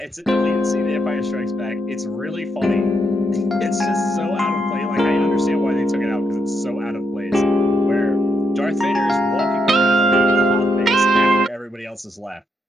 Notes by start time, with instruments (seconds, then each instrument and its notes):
0.26 tine electric piano G#3 C4 F4 C5
2.62 tine electric piano G3 G#3 C4 F4
3.51 tine electric piano F5
3.80 tine electric piano G#5
4.39 tine electric piano C6
4.97 tine electric piano G#3 C#4 F4 A#4
7.32 tine electric piano G#3 C#4 F4 G4
8.81 tine electric piano A#5
8.95 tine electric piano G#5
9.10 tine electric piano F5
9.39 tine electric piano E5
9.68 tine electric piano G#3 C4 F4 C5, lead electric guitar F5
10.12 tine electric piano G#3 C4 F4 G4
10.87 lead electric guitar C5
11.15 tine electric piano G#3 C4 F4 C5